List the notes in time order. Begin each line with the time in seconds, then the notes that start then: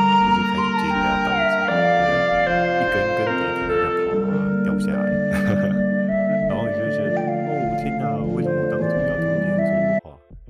Already playing: G2 D3 A#4 A#5
0.20 A#3
0.57 G4 C6
0.68 A#5
0.76 A5
0.86 A#5
0.90 D4 G5
1.28 E5
1.61 F5 G5
1.68 F2 D5
2.08 C3
2.47 F3 C5
3.27 C4 A#4
3.69 A4
3.74 A4
4.12 G2 A4
4.25 A#4
4.31 D3
4.52 A#3
4.71 D4
4.91 A#3 D5
5.11 D3
5.31 G2
5.52 D3
5.72 A#3 D5
5.90 D4
6.09 A#3 E5
6.29 D3
6.48 D2 D5
6.67 A2
6.85 D3
7.04 F3
7.17 G5
7.24 D3
7.28 F5
7.43 A2
7.62 D2
7.83 A2
8.03 D3
8.20 F3
8.40 D3
8.44 C5
8.59 A2
8.79 E2 D5
8.97 C3
9.18 E3
9.36 G3
9.56 E3 E5
9.76 C3